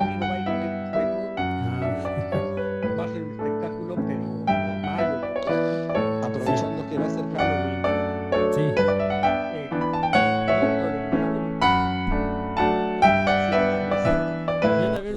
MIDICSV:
0, 0, Header, 1, 2, 480
1, 0, Start_track
1, 0, Tempo, 457666
1, 23, Time_signature, 3, 2, 24, 8
1, 1945, Tempo, 493016
1, 2425, Tempo, 499168
1, 2905, Tempo, 545951
1, 4345, Tempo, 485830
1, 5785, Tempo, 538117
1, 6265, Tempo, 481928
1, 6745, Tempo, 454890
1, 10585, Tempo, 507614
1, 11545, Tempo, 475436
1, 13465, Tempo, 530973
1, 13945, Tempo, 579710
1, 14703, End_track
2, 0, Start_track
2, 0, Title_t, "Grand piano"
2, 0, Program_c, 0, 0
2, 0, Note_on_c, 0, 79, 79
2, 7, Note_on_c, 0, 43, 59
2, 186, Control_c, 0, 64, 127
2, 228, Note_on_c, 0, 78, 81
2, 240, Note_off_c, 0, 79, 0
2, 477, Note_off_c, 0, 43, 0
2, 485, Note_on_c, 0, 76, 72
2, 488, Note_off_c, 0, 78, 0
2, 491, Note_on_c, 0, 59, 50
2, 496, Note_on_c, 0, 64, 51
2, 951, Note_off_c, 0, 59, 0
2, 954, Note_off_c, 0, 64, 0
2, 961, Note_off_c, 0, 76, 0
2, 976, Note_on_c, 0, 76, 75
2, 994, Note_on_c, 0, 55, 39
2, 996, Note_on_c, 0, 59, 36
2, 1002, Note_on_c, 0, 64, 45
2, 1007, Control_c, 0, 64, 0
2, 1418, Note_off_c, 0, 55, 0
2, 1419, Note_off_c, 0, 59, 0
2, 1422, Note_off_c, 0, 64, 0
2, 1440, Note_on_c, 0, 78, 75
2, 1443, Note_on_c, 0, 42, 53
2, 1451, Note_off_c, 0, 76, 0
2, 1627, Control_c, 0, 64, 127
2, 1906, Note_on_c, 0, 76, 62
2, 1921, Note_off_c, 0, 42, 0
2, 1933, Note_on_c, 0, 62, 48
2, 1934, Note_off_c, 0, 78, 0
2, 2136, Note_on_c, 0, 74, 65
2, 2168, Note_off_c, 0, 76, 0
2, 2382, Note_off_c, 0, 62, 0
2, 2400, Note_on_c, 0, 73, 62
2, 2401, Note_off_c, 0, 74, 0
2, 2409, Note_on_c, 0, 43, 45
2, 2414, Note_on_c, 0, 55, 29
2, 2418, Note_on_c, 0, 62, 32
2, 2439, Control_c, 0, 64, 0
2, 2641, Note_on_c, 0, 71, 61
2, 2644, Control_c, 0, 64, 127
2, 2648, Note_off_c, 0, 73, 0
2, 2861, Note_off_c, 0, 55, 0
2, 2863, Note_off_c, 0, 62, 0
2, 2870, Note_off_c, 0, 71, 0
2, 2882, Note_off_c, 0, 43, 0
2, 2884, Note_on_c, 0, 71, 72
2, 2893, Note_on_c, 0, 45, 44
2, 2914, Control_c, 0, 64, 0
2, 3082, Control_c, 0, 64, 127
2, 3374, Note_off_c, 0, 45, 0
2, 3382, Note_on_c, 0, 69, 47
2, 3385, Note_off_c, 0, 71, 0
2, 3401, Note_on_c, 0, 57, 36
2, 3401, Note_on_c, 0, 62, 39
2, 3855, Note_off_c, 0, 57, 0
2, 3855, Note_off_c, 0, 62, 0
2, 3888, Note_on_c, 0, 52, 29
2, 3890, Note_on_c, 0, 57, 27
2, 3891, Note_on_c, 0, 45, 40
2, 3900, Note_on_c, 0, 61, 31
2, 3901, Control_c, 0, 64, 0
2, 4083, Control_c, 0, 64, 127
2, 4118, Note_off_c, 0, 69, 0
2, 4311, Note_off_c, 0, 52, 0
2, 4312, Note_off_c, 0, 57, 0
2, 4317, Note_off_c, 0, 61, 0
2, 4334, Note_off_c, 0, 45, 0
2, 4336, Note_on_c, 0, 79, 87
2, 4344, Note_on_c, 0, 43, 57
2, 4346, Note_on_c, 0, 76, 61
2, 4354, Control_c, 0, 64, 0
2, 4511, Control_c, 0, 64, 127
2, 4685, Note_off_c, 0, 76, 0
2, 4693, Note_on_c, 0, 78, 63
2, 4705, Note_off_c, 0, 79, 0
2, 4822, Note_off_c, 0, 43, 0
2, 4829, Note_off_c, 0, 78, 0
2, 4837, Note_on_c, 0, 76, 84
2, 4840, Note_on_c, 0, 71, 57
2, 4847, Note_on_c, 0, 59, 46
2, 4853, Control_c, 0, 64, 0
2, 4853, Note_on_c, 0, 64, 43
2, 5073, Note_off_c, 0, 71, 0
2, 5079, Note_on_c, 0, 74, 57
2, 5089, Note_off_c, 0, 76, 0
2, 5205, Note_off_c, 0, 74, 0
2, 5207, Note_on_c, 0, 73, 56
2, 5293, Note_off_c, 0, 59, 0
2, 5296, Note_off_c, 0, 64, 0
2, 5321, Note_on_c, 0, 74, 72
2, 5326, Note_off_c, 0, 73, 0
2, 5334, Note_on_c, 0, 52, 49
2, 5340, Note_on_c, 0, 59, 52
2, 5342, Note_on_c, 0, 71, 58
2, 5347, Note_on_c, 0, 64, 52
2, 5698, Note_off_c, 0, 71, 0
2, 5714, Note_off_c, 0, 74, 0
2, 5738, Note_on_c, 0, 74, 60
2, 5749, Note_off_c, 0, 52, 0
2, 5752, Note_off_c, 0, 59, 0
2, 5756, Note_off_c, 0, 64, 0
2, 5789, Note_on_c, 0, 73, 73
2, 5795, Note_off_c, 0, 74, 0
2, 5796, Note_on_c, 0, 69, 64
2, 5808, Note_on_c, 0, 45, 62
2, 5982, Control_c, 0, 64, 127
2, 6236, Note_off_c, 0, 69, 0
2, 6251, Note_on_c, 0, 81, 88
2, 6262, Note_off_c, 0, 45, 0
2, 6264, Note_on_c, 0, 76, 56
2, 6265, Note_on_c, 0, 61, 48
2, 6266, Note_off_c, 0, 73, 0
2, 6268, Note_on_c, 0, 57, 42
2, 6705, Note_off_c, 0, 61, 0
2, 6707, Note_off_c, 0, 57, 0
2, 6751, Note_on_c, 0, 52, 49
2, 6751, Note_on_c, 0, 57, 50
2, 6752, Control_c, 0, 64, 0
2, 6760, Note_on_c, 0, 61, 51
2, 6937, Note_off_c, 0, 76, 0
2, 6972, Note_off_c, 0, 81, 0
2, 7169, Note_off_c, 0, 52, 0
2, 7169, Note_off_c, 0, 57, 0
2, 7174, Note_off_c, 0, 61, 0
2, 7192, Note_on_c, 0, 78, 92
2, 7207, Note_on_c, 0, 74, 74
2, 7208, Note_on_c, 0, 42, 55
2, 7407, Control_c, 0, 64, 127
2, 7657, Note_off_c, 0, 74, 0
2, 7673, Note_on_c, 0, 74, 92
2, 7679, Note_off_c, 0, 42, 0
2, 7684, Note_on_c, 0, 62, 49
2, 7684, Note_on_c, 0, 69, 64
2, 7685, Note_off_c, 0, 78, 0
2, 7689, Note_on_c, 0, 57, 48
2, 8156, Note_off_c, 0, 62, 0
2, 8158, Note_off_c, 0, 57, 0
2, 8162, Note_off_c, 0, 69, 0
2, 8181, Note_on_c, 0, 73, 84
2, 8192, Note_off_c, 0, 74, 0
2, 8198, Note_on_c, 0, 57, 49
2, 8199, Note_on_c, 0, 69, 67
2, 8205, Note_on_c, 0, 54, 52
2, 8212, Note_on_c, 0, 62, 59
2, 8213, Control_c, 0, 64, 0
2, 8616, Note_off_c, 0, 57, 0
2, 8620, Note_off_c, 0, 54, 0
2, 8623, Note_off_c, 0, 62, 0
2, 8627, Note_off_c, 0, 69, 0
2, 8649, Note_on_c, 0, 71, 108
2, 8650, Note_off_c, 0, 73, 0
2, 8671, Note_on_c, 0, 43, 61
2, 8768, Note_off_c, 0, 71, 0
2, 8770, Note_on_c, 0, 74, 71
2, 8822, Control_c, 0, 64, 127
2, 8887, Note_off_c, 0, 74, 0
2, 8890, Note_on_c, 0, 76, 70
2, 9003, Note_on_c, 0, 78, 72
2, 9008, Note_off_c, 0, 76, 0
2, 9121, Note_off_c, 0, 43, 0
2, 9128, Note_off_c, 0, 78, 0
2, 9138, Note_on_c, 0, 79, 97
2, 9146, Control_c, 0, 64, 0
2, 9152, Note_on_c, 0, 76, 77
2, 9159, Note_on_c, 0, 59, 51
2, 9159, Note_on_c, 0, 62, 58
2, 9601, Note_off_c, 0, 59, 0
2, 9601, Note_off_c, 0, 62, 0
2, 9644, Note_on_c, 0, 52, 57
2, 9651, Note_on_c, 0, 59, 58
2, 9655, Note_on_c, 0, 62, 65
2, 9718, Note_off_c, 0, 76, 0
2, 9751, Note_on_c, 0, 83, 68
2, 9753, Note_off_c, 0, 79, 0
2, 9868, Note_off_c, 0, 83, 0
2, 9882, Note_on_c, 0, 81, 78
2, 9982, Note_on_c, 0, 79, 74
2, 9990, Note_off_c, 0, 81, 0
2, 10062, Note_off_c, 0, 52, 0
2, 10066, Note_off_c, 0, 59, 0
2, 10067, Note_off_c, 0, 62, 0
2, 10089, Note_on_c, 0, 78, 117
2, 10096, Note_off_c, 0, 79, 0
2, 10106, Note_on_c, 0, 45, 75
2, 10107, Note_on_c, 0, 73, 86
2, 10291, Control_c, 0, 64, 127
2, 10434, Note_off_c, 0, 73, 0
2, 10450, Note_off_c, 0, 78, 0
2, 10454, Note_on_c, 0, 76, 94
2, 10471, Note_on_c, 0, 73, 67
2, 10575, Note_off_c, 0, 45, 0
2, 10601, Note_on_c, 0, 57, 56
2, 10603, Note_on_c, 0, 61, 60
2, 11027, Note_off_c, 0, 57, 0
2, 11028, Note_off_c, 0, 61, 0
2, 11069, Control_c, 0, 64, 0
2, 11073, Note_on_c, 0, 52, 60
2, 11076, Note_on_c, 0, 57, 67
2, 11083, Note_on_c, 0, 61, 72
2, 11514, Note_off_c, 0, 52, 0
2, 11514, Note_off_c, 0, 73, 0
2, 11516, Note_off_c, 0, 57, 0
2, 11519, Note_off_c, 0, 61, 0
2, 11544, Note_off_c, 0, 76, 0
2, 11544, Note_on_c, 0, 83, 124
2, 11550, Note_on_c, 0, 78, 105
2, 11556, Note_on_c, 0, 42, 71
2, 11764, Control_c, 0, 64, 127
2, 12024, Note_off_c, 0, 42, 0
2, 12043, Note_on_c, 0, 57, 58
2, 12050, Note_on_c, 0, 62, 62
2, 12486, Note_off_c, 0, 78, 0
2, 12489, Note_off_c, 0, 57, 0
2, 12493, Note_off_c, 0, 62, 0
2, 12505, Note_on_c, 0, 81, 98
2, 12519, Note_on_c, 0, 78, 76
2, 12524, Note_off_c, 0, 83, 0
2, 12525, Note_on_c, 0, 57, 66
2, 12526, Note_on_c, 0, 54, 62
2, 12536, Note_on_c, 0, 62, 70
2, 12539, Control_c, 0, 64, 0
2, 12936, Note_off_c, 0, 54, 0
2, 12936, Note_off_c, 0, 57, 0
2, 12942, Note_off_c, 0, 62, 0
2, 12942, Note_off_c, 0, 78, 0
2, 12964, Note_on_c, 0, 79, 122
2, 12966, Note_off_c, 0, 81, 0
2, 12977, Note_on_c, 0, 76, 95
2, 12986, Note_on_c, 0, 43, 80
2, 13169, Control_c, 0, 64, 127
2, 13193, Note_off_c, 0, 76, 0
2, 13203, Note_off_c, 0, 79, 0
2, 13213, Note_on_c, 0, 78, 105
2, 13214, Note_on_c, 0, 74, 83
2, 13448, Note_off_c, 0, 74, 0
2, 13454, Note_off_c, 0, 43, 0
2, 13465, Note_off_c, 0, 78, 0
2, 13467, Note_on_c, 0, 76, 99
2, 13472, Note_on_c, 0, 71, 77
2, 13486, Note_on_c, 0, 59, 52
2, 13490, Note_on_c, 0, 62, 57
2, 13803, Note_off_c, 0, 71, 0
2, 13823, Note_on_c, 0, 74, 83
2, 13825, Note_off_c, 0, 76, 0
2, 13919, Note_off_c, 0, 59, 0
2, 13921, Note_off_c, 0, 62, 0
2, 13943, Note_on_c, 0, 76, 96
2, 13944, Note_off_c, 0, 74, 0
2, 13950, Note_on_c, 0, 52, 63
2, 13954, Control_c, 0, 64, 0
2, 13955, Note_on_c, 0, 59, 63
2, 13955, Note_on_c, 0, 71, 69
2, 13959, Note_on_c, 0, 62, 59
2, 14271, Note_off_c, 0, 71, 0
2, 14290, Note_off_c, 0, 76, 0
2, 14301, Note_on_c, 0, 74, 84
2, 14381, Note_off_c, 0, 52, 0
2, 14384, Note_off_c, 0, 59, 0
2, 14386, Note_off_c, 0, 62, 0
2, 14417, Note_off_c, 0, 74, 0
2, 14417, Note_on_c, 0, 71, 101
2, 14430, Note_on_c, 0, 45, 70
2, 14434, Note_on_c, 0, 64, 85
2, 14648, Control_c, 0, 64, 127
2, 14703, Note_off_c, 0, 45, 0
2, 14703, Note_off_c, 0, 64, 0
2, 14703, Note_off_c, 0, 71, 0
2, 14703, End_track
0, 0, End_of_file